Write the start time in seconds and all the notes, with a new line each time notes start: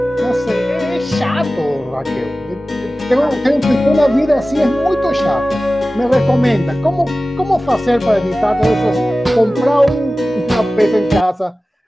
Already playing: B1 F#3 C#4 D#4 B4
0.17 F#3 C#4 D#4 B4
0.47 F#3 C#4 D#4 B4
0.79 F#3 C#4 D#4 B4
1.11 G#1 G#2 D#3 G#3 B3 D#4
1.43 G#3 B3 D#4 A#4
2.05 G#3 B3 D#4 A#4
2.68 G#3 B3 D#4 A#4
2.99 G#3 B3 D#4 A#4
3.31 G#3 B3 D#4 A#4
3.62 G#1 G#2 C#3 G#3 C#4 F4 G#4
3.94 G#3 C#4 F4 G#4 D#5
4.11 E5
4.27 D#5
4.43 E5
4.55 G#3 C#4 F4 G#4 C#5
5.18 G#3 C#4 F4 G#4
5.50 G#3 C#4 F4 G#4
5.81 G#3 C#4 F4 G#4
6.12 F#1 F#3 C#4 F#4 A#4
6.44 C#4 F#4 A#4
7.07 C#4 F#4 A#4
7.69 C#4 F#4 A#4
8.00 F#3 C#4 F#4 A#4
8.31 C#4 F#4 A#4 F#5
8.63 B1 B2 D#3 F#3 B3 D#4 B4, kick
8.94 F#3 B3 D#4 F#4 B4 F#5
9.11 D#5
9.25 B3 B4, kick, snare
9.55 F#3 B3 C#4 D#4 B4
9.87 D#4, kick
10.17 F#3 B3 D#4 B4
10.49 F#3 B3 D#4 F#4 B4, kick, snare
10.80 F#3 B3 D#4 B4
11.10 G#1 G#2 D#3 G#3 B3 D#4 G#4, kick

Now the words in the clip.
Não sei, é chato, Raquel. Tenho, tenho, tenho uma vida assim, é muito chato. Me recomenda, como ¿Cómo hacer para evitar todos esos? Comprar um, uma peça em casa